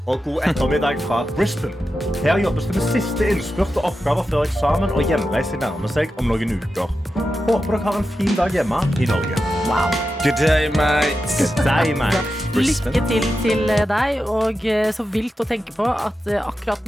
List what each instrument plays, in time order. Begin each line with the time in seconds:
0.55 upright bass F1, grand piano F3 A3 C4 G4
0.97 upright bass G1
1.38 upright bass A1
1.80 upright bass F1
1.93 grand piano F3 A3 C4 F#4
2.01 grand piano G4
2.08 upright bass F1
2.21 upright bass G1
2.49 upright bass A1
2.75 upright bass A#1, grand piano F3 A#3 D4 A#4
3.18 upright bass C2
3.59 upright bass D2
4.01 upright bass A#1
4.28 upright bass A#1
4.41 upright bass C2
4.55 grand piano D5 F5
4.69 upright bass G1, grand piano A#4 D5
4.83 grand piano G4 A#4
4.96 upright bass F1, grand piano G3 C4 F4 A4
5.38 upright bass G1
5.79 upright bass A1
6.20 upright bass F1
6.48 upright bass F1
6.61 upright bass G1
6.89 upright bass D2
7.15 upright bass D#2, grand piano G3 A#3 D#4 A#4
7.58 upright bass F2
7.99 upright bass G2
8.27 snare
8.41 upright bass D#2
8.68 upright bass D#2
8.82 upright bass F2, mid tom
8.96 mid tom
9.09 upright bass D#2, grand piano A#4, floor tom
9.24 floor tom
9.37 upright bass F2, grand piano G3 C4 F4 G4 A4, kick, closed hi-hat, crash
9.44 grand piano A4
9.65 closed hi-hat
9.77 upright bass F2, grand piano F5
9.92 cross-stick, closed hi-hat
10.19 upright bass D2, grand piano F5, closed hi-hat
10.47 upright bass C2, kick, closed hi-hat
10.74 upright bass D2, grand piano G3 C4 F4 A4 D#5, kick, closed hi-hat
10.89 closed hi-hat
11.02 upright bass C2, cross-stick, closed hi-hat
11.29 upright bass A1, grand piano D#5, closed hi-hat
11.56 upright bass A#1, grand piano F3 A#3 D4 A#4 D5, kick, closed hi-hat
11.85 closed hi-hat
11.98 upright bass A#1
12.11 grand piano A#4, cross-stick, closed hi-hat
12.40 upright bass A1, closed hi-hat
12.67 upright bass G1, closed hi-hat
12.94 upright bass A1, grand piano F3 A#3 D4 A#4, kick, closed hi-hat
13.09 closed hi-hat
13.22 upright bass G1, cross-stick, closed hi-hat
13.48 upright bass G1, grand piano C5, closed hi-hat
13.76 upright bass F1, grand piano G3 C4 F4 A4, kick, closed hi-hat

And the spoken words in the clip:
Og god ettermiddag fra Brisbane. Her jobbes det med siste innspurt og oppgaver før eksamen, og hjemreise nærmer seg om noen uker. Håper dere har en fin dag hjemme i Norge. Wow. Good day, mates. Good day, mate. Lykke til til eh, deg, og eh, så vilt å tenke på at eh, akkurat